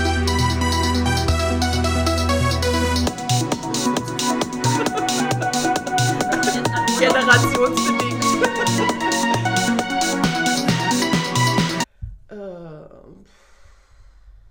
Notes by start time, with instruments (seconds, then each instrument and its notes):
Already playing: analog synth bass E2, supersaw synth E3 G3 B3 F#4 G4 G5
0.05 synth pluck E4, tambourine
0.16 synth pluck B3
0.27 synth pluck B3, supersaw synth B5, tambourine
0.39 synth pluck B2, tambourine
0.50 synth pluck E4, tambourine
0.61 synth pluck B3, supersaw synth B5
0.72 synth pluck E4, tambourine
0.83 synth pluck B3, tambourine
0.94 synth pluck B3, tambourine
1.06 synth pluck B2, supersaw synth G5
1.17 synth pluck E4, tambourine
1.28 analog synth bass E2, synth pluck B3, supersaw synth E5, tambourine
1.39 synth pluck E4, tambourine
1.50 synth pluck B3
1.62 synth pluck B3, supersaw synth F#5, tambourine
1.73 synth pluck B2, tambourine
1.84 synth pluck E4, supersaw synth E5, tambourine
1.95 synth pluck B3
2.06 synth pluck E4, supersaw synth E5, tambourine
2.17 synth pluck B3, tambourine, swell
2.29 synth pluck B3, supersaw synth C#5, tambourine
2.40 synth pluck B2
2.51 synth pluck E4, tambourine
2.62 synth pluck B3, supersaw synth B4, tambourine
2.73 synth pluck E4, tambourine
2.85 synth pluck B3
2.96 synth pluck B3, tambourine
3.07 supersaw synth D3 B3 C#4 F#4 B4 F#5, synth pluck B3, kick, closed hi-hat
3.18 synth pluck B3, closed hi-hat
3.29 synth pluck B2, open hi-hat
3.41 synth pluck E4, closed hi-hat
3.52 synth pluck B3, supersaw synth A#5, kick, closed hi-hat
3.63 synth pluck E4, closed hi-hat
3.74 synth pluck B3, open hi-hat
3.85 synth pluck B3, supersaw synth B5, closed hi-hat
3.97 synth pluck B2, kick, closed hi-hat
4.08 synth pluck E4, closed hi-hat
4.19 synth pluck B3, supersaw synth B5, open hi-hat
4.30 synth pluck E4
4.41 synth pluck B3, kick, closed hi-hat
4.53 synth pluck B3, closed hi-hat
4.64 synth pluck B2, supersaw synth A#5, open hi-hat
4.75 synth pluck E4, closed hi-hat
4.86 synth pluck B3, supersaw synth F#5, kick, closed hi-hat
4.97 synth pluck E4, closed hi-hat
5.09 synth pluck B3, open hi-hat
5.20 synth pluck B3, supersaw synth G5, closed hi-hat
5.31 synth pluck B2, kick, closed hi-hat
5.42 synth pluck E4, supersaw synth F#5, closed hi-hat
5.53 synth pluck B3, open hi-hat
5.64 synth pluck E4, supersaw synth F#5, closed hi-hat
5.76 synth pluck B3, kick, closed hi-hat
5.87 synth pluck B3, supersaw synth F#5, closed hi-hat
5.98 synth pluck B2, open hi-hat
6.09 synth pluck E4, closed hi-hat
6.21 synth pluck B3, supersaw synth F#5, kick, closed hi-hat
6.32 synth pluck E4, closed hi-hat
6.43 synth pluck B3, open hi-hat
6.54 synth pluck B3, closed hi-hat
6.65 synth pluck A#2, supersaw synth F#3 A#3 A#4 C#5 A#5, kick, closed hi-hat
6.76 synth pluck E4, closed hi-hat
6.88 synth pluck A#3, open hi-hat
6.99 synth pluck E4, closed hi-hat
7.10 synth pluck A#3, supersaw synth C#6, kick, closed hi-hat
7.21 synth pluck A#3, closed hi-hat
7.32 synth pluck A#2, open hi-hat
7.43 synth pluck E4, supersaw synth C#6, closed hi-hat
7.55 synth pluck A#3, kick, closed hi-hat
7.66 synth pluck E4, closed hi-hat
7.77 synth pluck A#3, supersaw synth C#6, open hi-hat
7.89 synth pluck A#3, closed hi-hat
8.00 synth pluck A#2, kick, closed hi-hat
8.11 synth pluck E4, closed hi-hat
8.22 synth pluck A#3, supersaw synth C#6, open hi-hat
8.33 synth pluck E4, closed hi-hat
8.44 synth pluck A#3, supersaw synth A#5, kick, closed hi-hat
8.56 synth pluck A#3, closed hi-hat
8.67 synth pluck A#2, open hi-hat
8.78 synth pluck E4, supersaw synth B5
8.89 synth pluck A#3, kick, closed hi-hat
9.00 synth pluck E4, supersaw synth A#5, closed hi-hat
9.12 synth pluck A#3, open hi-hat
9.23 synth pluck A#3, supersaw synth A#5, closed hi-hat
9.34 synth pluck A#2, kick, closed hi-hat
9.45 synth pluck E4, supersaw synth F#5, closed hi-hat
9.56 synth pluck F#3, open hi-hat
9.68 synth pluck A#3, closed hi-hat
9.79 synth pluck A#4, supersaw synth F#5, kick, closed hi-hat
9.90 synth pluck C#4, closed hi-hat
10.01 synth pluck E4, open hi-hat
10.12 synth pluck C#4, closed hi-hat
10.24 supersaw synth E3 G3 G4 C#5 F#5, synth pluck B3, kick, snare, closed hi-hat, tambourine, riser
10.35 synth pluck E4, closed hi-hat, tambourine
10.46 synth pluck B3, open hi-hat
10.57 synth pluck B3, tambourine
10.68 synth pluck B2, supersaw synth A#5, kick, snare, closed hi-hat, tambourine
10.80 synth pluck E4, closed hi-hat, tambourine
10.91 synth pluck B3, open hi-hat
11.02 synth pluck E4, supersaw synth B5, closed hi-hat, tambourine
11.13 synth pluck B3, kick, snare, closed hi-hat, tambourine
11.24 synth pluck B3, closed hi-hat, tambourine
11.35 synth pluck B2, supersaw synth B5, open hi-hat
11.47 synth pluck E4, closed hi-hat, tambourine
11.58 synth pluck B3, kick, snare, closed hi-hat, tambourine
11.69 synth pluck E4, closed hi-hat, tambourine
11.80 synth pluck B3, supersaw synth A#5, open hi-hat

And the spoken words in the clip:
Warm oder kalt? Kalt. Ich schwitze zu viel. Wenn man jetzt an Urlaub... Generationsbedingt. Eis oder Kuchen? Ähm,